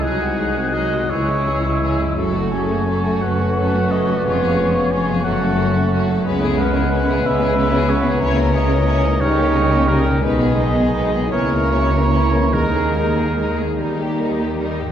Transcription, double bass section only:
\new Staff \with { instrumentName = "Double bass section" } { \clef bass \time 6/8 \key fis \dorian \tempo 4. = 58 bis,,4. cis,4. | fis,,4. fis,,4. | eis,,4. fis,,4. | \key dis \phrygian cis,4. cis,4. |
cis,4. cis,4. | b,,4. cis,4. | dis,4. dis,4. | }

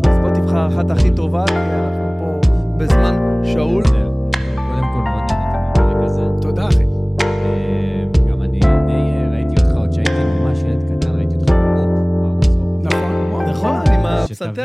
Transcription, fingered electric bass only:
\new Staff \with { instrumentName = "Fingered electric bass" } { \clef bass \time 6/8 \key f \major \tempo 4. = 42 f,2~ f,8 a,,8 | bes,,4 c,4. f,,8 | g,,2~ g,,8 c,8 | d,4 e,4. e,8 |
f,2~ f,8 a,,8 | }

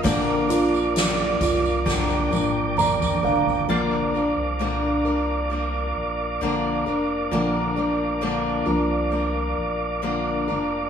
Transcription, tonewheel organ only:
\new Staff \with { instrumentName = "Tonewheel organ" } { \time 4/4 \key bes \major \tempo 4 = 66 << { <bes' d'' d'''>1 | <bes' d'' d'''>1~ | <bes' d'' d'''>1 | } \\ { f''2 g''2 | f''1~ | f''1 | } >> }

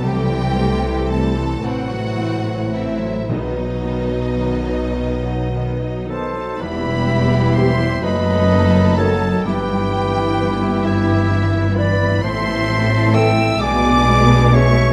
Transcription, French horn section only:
\new Staff \with { instrumentName = "French horn section" } { \time 6/8 \key e \minor \tempo 4. = 42 << { a'4. c''4. | b'2~ b'8 r8 | r4 g'16 r4 r16 a'16 r16 | r4 b'16 r4 r16 b'16 r16 |
r4 a'16 r4 r16 gis'16 r16 | } \\ { e2. | fis2~ fis8 r8 | r4 e16 r4 r16 dis16 r16 | r4 e16 r4 r16 e16 r16 |
r4 e16 r4 r16 gis16 r16 | } >> }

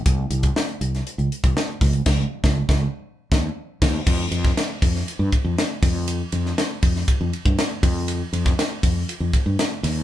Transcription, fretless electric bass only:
\new Staff \with { instrumentName = "Fretless electric bass" } { \clef bass \time 4/4 \key des \lydian \tempo 4 = 120 c,8 c,8 r8 c,8 r16 des,16 r16 c,16 r8 des,8 | des,8 r16 des,8 des,8 r8. ees,8 r8 ees,8 | f,8 f,8 r8 f,8 r16 g,16 r16 f,16 r8 f,8~ | f,8 f,8 r8 f,8 r16 f,16 r16 g,16 r8 f,8~ |
f,8 f,8 r8 f,8 r16 f,16 r16 g,16 r8 ees,8 | }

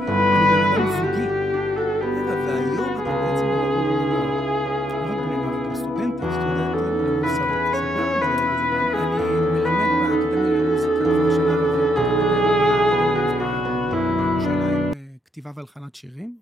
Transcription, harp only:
\new Staff \with { instrumentName = "Harp" } { \time 3/4 \key e \major \tempo 4 = 61 <g,, b>16 d'16 e'16 d'16 fis'16 g'16 d'16 fis'16 b16 fis'16 b16 fis'16 | cis,16 cis'16 dis'16 cis'16 e'16 gis'16 cis'16 e'16 b16 e'16 b16 e'16 | e,16 cis'16 dis'16 cis'16 e'16 gis'16 cis'16 e'16 b16 e'16 b16 e'16 | e,16 cis'16 dis'16 cis'16 dis'16 fis'16 cis'16 dis'16 e,16 cis'16 d'16 cis'16 |
b,,16 d'16 e'16 d'16 b16 fis'16 d'16 b16 fis,16 d'16 b16 d'16 | }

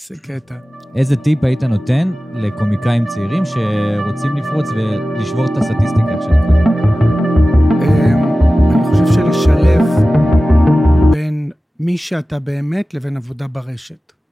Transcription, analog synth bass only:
\new Staff \with { instrumentName = "Analog synth bass" } { \clef bass \time 4/4 \key ees \major \tempo 4 = 86 r1 | r1 | bes16 a,16 bes,16 r16 ees,16 ees,16 bes16 a,16 bes,16 r16 ees,16 ees,16 bes16 a,16 bes,16 r16 | ees,16 ees,16 bes16 a,16 bes,16 r16 ees,16 ees,16 bes16 a,16 ees16 ees,16 ees,16 ees16 ees,16 ees,16 | }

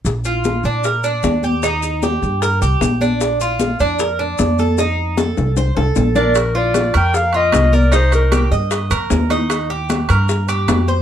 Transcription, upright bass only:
\new Staff \with { instrumentName = "Upright bass" } { \clef bass \time 4/4 \key bes \major \tempo 4 = 152 bes,,4. bes,4. ees,4~ | ees,4. g,4 c,8 bes,,4~ | bes,,4. f,4. f,4~ | f,4. c,4 c,8 bes,,4~ |
bes,,4. f,4. c,4~ | c,4. g,4 f,8 ees,4~ | ees,4. g,4. f,4 | }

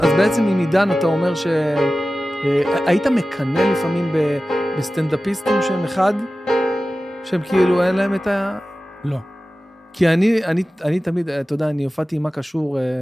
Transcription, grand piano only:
<<
  \new Staff \with { instrumentName = "Grand piano" } { \time 4/4 \key aes \major \tempo 4 = 61 <des' aes' bes'>4 <des' aes' des''>4 <des' aes' bes'>4 <des' aes' bes'>4 | <c' aes' bes'>4 <c' aes' bes'>4 <c' aes' c''>4 <c' aes' bes'>4 | <c' aes' bes'>1 | }
  \new Staff \with { instrumentName = "Grand piano" } { \clef bass \time 4/4 \key aes \major bes,4. r2 r8 | aes,4. r2 r8 | aes,,1 | }
>>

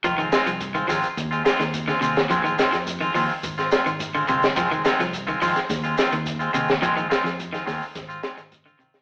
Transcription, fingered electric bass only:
\new Staff \with { instrumentName = "Fingered electric bass" } { \clef bass \time 4/4 \key f \minor \tempo 4 = 106 f,,8 r16 c,8. aes,,16 r16 ees,8 r16 ees,8. ees,8 | bes,,8 r16 f,8. ees,16 r16 aes,,8 r16 aes,,8. g,,8 | f,,8 r16 c,8. aes,,16 r16 ees,8 r16 ees,8. ees,8 | bes,,8 r16 f,8. ees,16 r16 aes,,8 r16 aes,,8. aes,,8 | }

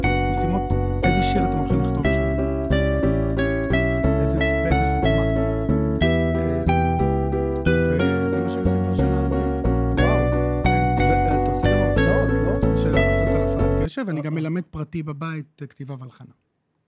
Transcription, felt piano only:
\new Staff \with { instrumentName = "Felt piano" } { \time 6/8 \key b \minor \tempo 4. = 60 <b d' fis'>8 <b d' fis'>8 <b d' fis'>8 <ais cis' fis'>8 <ais cis' fis'>8 <ais cis' fis'>8 | <cis' e' g'>8 <cis' e' g'>8 <cis' e' g'>8 <cis' e' g'>8 <cis' e' g'>8 <cis' e' g'>8 | <cis' e' a'>8 <cis' e' a'>8 <cis' e' a'>8 <cis' e' a'>8 <cis' e' a'>8 <cis' e' a'>8 | <b e' g'>8 <b e' g'>8 <b e' g'>8 <b e' g'>8 <b e' g'>8 <b e' g'>8 |
<ais cis' fis'>8 <ais cis' fis'>8 <ais cis' fis'>8 <ais cis' fis'>8 <ais cis' fis'>8 <ais cis' fis'>8 | <b d' fis'>8 <b d' fis'>8 <b d' fis'>8 <b d' fis'>8 <b d' fis'>8 <b d' fis'>8 | <b cis' a'>8 <b cis' a'>8 <b cis' a'>8 <b cis' a'>8 <b cis' a'>8 <b cis' a'>8 | }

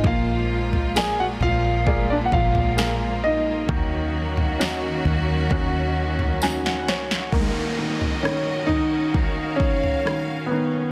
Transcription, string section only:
\new Staff \with { instrumentName = "String section" } { \time 4/4 \key ees \minor \tempo 4 = 66 << { <bes, f'>1 | <ees ges'>1 | ees''2 f''2 | } \\ { <f aes bes>1 | <ges des'>1 | <des' ges' bes'>1 | } >> }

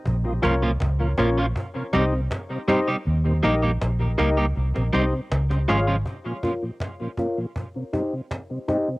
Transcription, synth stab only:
\new Staff \with { instrumentName = "Synth stab" } { \time 4/4 \key bes \dorian \tempo 4 = 80 r8 <des' f' bes' des''>16 r8. <des' f' bes' des''>16 r8. <ees' g' c'' ees''>16 r8. <ees' g' c'' ees''>16 r16 | r8 <ees' g' bes' ees''>16 r8. <ees' g' bes' ees''>16 r8. <ees' g' c'' ees''>16 r8. <f' aes' des'' f''>16 r16 | r8 <f' bes' des'' f''>16 r8. <f' bes' des'' f''>16 r8. <ees' g' c'' ees''>16 r8. <ees' g' c'' ees''>16 r16 | }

